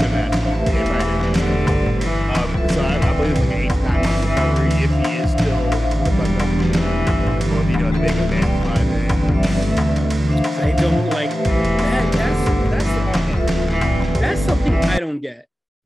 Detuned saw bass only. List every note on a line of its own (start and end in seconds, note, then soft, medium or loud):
0.00 0.64 A1 medium
0.67 0.84 A1 loud
0.86 1.65 E1 loud
1.68 2.32 G1 medium
2.35 3.34 D1 medium
3.36 3.53 C2 medium
3.56 4.35 G1 medium
4.37 5.02 D2 medium
5.38 6.03 A1 medium
6.06 6.23 A1 loud
6.25 7.04 E1 loud
7.07 7.72 G1 medium
7.74 8.73 D1 loud
8.76 8.93 C2 medium
8.94 9.74 G1 loud
9.76 10.41 D2 loud
10.77 10.95 D2 loud
11.45 11.62 A1 medium
11.64 12.44 E1 loud
12.47 13.11 G1 medium
13.14 14.12 D1 medium
14.15 14.32 C2 medium
14.35 14.98 G1 loud